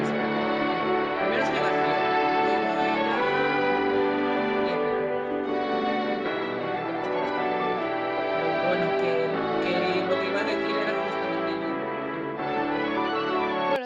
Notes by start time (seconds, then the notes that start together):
Already playing: D2 D3 F#3 A3 D4 F#4 D5 F#5
0.00 D2
0.20 A2
0.40 F#3
0.61 D4
0.78 A3 F#4
0.82 A4
1.01 F#4
1.15 E4 G4 E5 G5
1.21 G4 D5
1.42 A5
1.56 F#3 D4 A4 F#5 A5
1.61 D5
1.81 F#4
1.95 F#3 F#4
2.01 A4
2.22 D4
2.38 A2 A3 D4
2.62 F#3
2.76 A4 F#5 A5
2.82 A2
2.95 C#5 A5 C#6
3.02 F#3
3.13 D2 D3 G3 B3 G4 G5 B5
3.17 D2 B4
3.38 D3
3.55 F#3
3.59 G3
3.78 D4
3.91 G3 B3 D4 B4 D5
3.96 D4 B4
4.17 G4
4.31 A3 D5
4.54 B5
4.68 B3 A4
4.73 D5
4.90 G4
5.08 B3 G4 B4
5.31 D4
5.44 C#2 C#3 A3 A4 D5 F#5
5.48 D3 F#4
5.68 G3
5.87 D3
6.06 G3
6.23 B1 B2 E3 G3 D4 E4 G4 B4 E5
6.44 B2
6.59 F#4 D5 F#5
6.64 G3
6.74 A4 F#5 A5
6.82 E4 E5
6.88 G4 G5
6.94 A4 F#5 A5
7.00 F#3 D4 F#4 A4 D5 G5
7.04 B4 B5
7.14 C#5 A5 C#6
7.19 G4 C#5
7.26 B4 G5 B5
7.37 A4 E5 F#5
7.42 A4 A5
7.60 D6
7.78 E3 E4 G4 E5
7.82 G4 G5
7.99 G4
8.17 D3 G4 D5
8.39 E4
8.56 G1 G2 B2 E3
8.77 G3
8.97 B2
9.15 G3
9.30 A1 A2 A3 C#4 F#4 A4 D5 F#5
9.35 F#4
9.52 E2
9.70 A3 F#4
9.90 E4
10.07 G3 C#4 E4 G4 C#5 E5
10.13 E4
10.25 B4
10.29 D4 A4 D5
10.46 C#5 E5
10.50 E4
10.68 C#6
10.83 E4 G4 E5 G5
10.88 G4
11.06 A4
11.24 E4 C#5
11.43 E4
11.62 C#2 E2 C#3 E4 F#4
11.81 A3
12.00 E2 E4
12.20 A3
12.36 D2 D3 F#3 A3 D4 A4 F#5 A5
12.56 A2
12.70 B4 G5 B5
12.75 A3 B4
12.84 C#5 A5 C#6
12.88 C#5
12.96 F#4 D5 B5 D6
13.04 F#5 D6 F#6
13.09 F#5
13.13 F#3 D4 A4 E5 C#6 E6
13.21 F#5 D6 F#6
13.25 F#5
13.30 F#4 E5 C#6 E6
13.39 B5 D6
13.43 D5
13.51 C#5 F#5 A5 C#6
13.71 A5